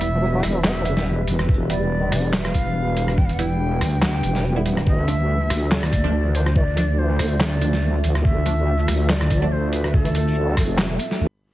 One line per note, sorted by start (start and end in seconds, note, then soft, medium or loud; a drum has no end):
0.00 0.41 E1 loud
0.00 4.83 G3 medium
0.00 0.09 G3 medium
0.00 0.09 B3 medium
0.00 1.45 E4 medium
0.00 0.09 E4 medium
0.00 4.83 B4 medium
0.00 0.60 E5 loud
0.00 closed hi-hat medium
0.43 1.26 E1 medium
0.43 cross-stick medium
0.43 open hi-hat medium
0.64 1.24 E5 loud
0.64 snare loud
0.64 clap medium
0.85 0.98 G3 medium
0.85 0.98 B3 medium
0.85 0.98 E4 medium
0.85 closed hi-hat medium
0.97 snare soft
1.28 1.47 E1 loud
1.28 closed hi-hat medium
1.39 cross-stick medium
1.49 2.11 E1 medium
1.49 4.83 D4 medium
1.49 kick loud
1.70 1.78 G3 medium
1.70 1.78 B3 medium
1.70 1.78 E4 loud
1.70 2.35 D5 loud
1.70 closed hi-hat medium
2.12 2.53 E1 loud
2.12 cross-stick medium
2.12 open hi-hat medium
2.33 2.48 E5 loud
2.33 snare loud
2.33 clap medium
2.45 3.20 F5 loud
2.45 cross-stick medium
2.54 3.80 E1 medium
2.54 kick medium
2.54 closed hi-hat medium
2.97 closed hi-hat medium
3.08 cross-stick medium
3.18 3.27 G5 loud
3.18 kick loud
3.25 3.34 F5 loud
3.25 closed hi-hat soft
3.33 3.46 F#5 loud
3.39 3.47 G3 medium
3.39 3.47 B3 medium
3.39 3.47 E4 loud
3.39 closed hi-hat medium
3.46 4.02 G5 loud
3.81 4.22 D2 loud
3.81 cross-stick medium
3.81 open hi-hat medium
4.02 4.13 F#5 loud
4.02 snare loud
4.02 clap medium
4.13 4.62 G5 loud
4.23 4.85 E1 loud
4.23 closed hi-hat medium
4.35 snare soft
4.56 4.64 G3 medium
4.56 4.64 B3 medium
4.56 4.64 E4 medium
4.66 4.78 G3 medium
4.66 4.78 B3 medium
4.66 4.78 E4 medium
4.66 closed hi-hat medium
4.77 cross-stick medium
4.87 5.49 D2 medium
4.87 11.27 A3 medium
4.87 11.27 F4 medium
4.87 8.21 D5 medium
4.87 5.03 D#5 loud
4.87 kick loud
5.03 5.73 E5 loud
5.08 5.16 F3 medium
5.08 5.16 A3 medium
5.08 5.16 D4 loud
5.08 closed hi-hat medium
5.50 5.91 D2 loud
5.50 cross-stick medium
5.50 open hi-hat medium
5.71 6.37 D5 loud
5.71 snare loud
5.71 clap medium
5.83 cross-stick medium
5.92 7.18 D2 medium
5.92 kick medium
5.92 closed hi-hat medium
6.04 6.15 F3 loud
6.04 6.15 A3 loud
6.04 6.15 D4 loud
6.35 6.56 C5 loud
6.35 closed hi-hat medium
6.46 cross-stick medium
6.56 7.00 D5 loud
6.56 kick loud
6.77 6.85 F3 medium
6.77 6.85 A3 medium
6.77 6.85 D4 loud
6.77 closed hi-hat medium
6.98 7.42 C5 loud
7.19 8.02 D2 medium
7.19 cross-stick medium
7.19 open hi-hat loud
7.40 8.04 D5 loud
7.40 snare loud
7.40 clap medium
7.61 7.74 F3 medium
7.61 7.74 A3 medium
7.61 7.74 D4 medium
7.61 closed hi-hat medium
7.73 snare soft
8.04 8.23 D2 medium
8.04 closed hi-hat medium
8.15 cross-stick medium
8.25 8.87 D2 loud
8.25 11.27 E5 medium
8.25 9.11 E5 loud
8.25 kick loud
8.46 8.54 F3 medium
8.46 8.54 A3 medium
8.46 8.54 D4 loud
8.46 closed hi-hat medium
8.88 9.29 D2 loud
8.88 cross-stick medium
8.88 open hi-hat loud
9.09 9.53 D5 loud
9.09 snare loud
9.09 clap medium
9.21 cross-stick medium
9.30 10.56 D2 loud
9.30 kick medium
9.30 closed hi-hat medium
9.42 9.53 F3 loud
9.42 9.53 A3 loud
9.42 9.53 D4 loud
9.52 9.72 C5 medium
9.73 9.96 B4 medium
9.73 closed hi-hat medium
9.84 cross-stick medium
9.94 10.05 G#4 loud
9.94 kick loud
10.05 11.21 A4 loud
10.05 closed hi-hat soft
10.15 closed hi-hat medium
10.57 10.98 F1 loud
10.57 kick medium
10.57 cross-stick soft
10.57 open hi-hat loud
10.78 snare loud
10.78 clap medium
10.99 closed hi-hat medium
11.11 snare soft
11.21 11.27 D2 loud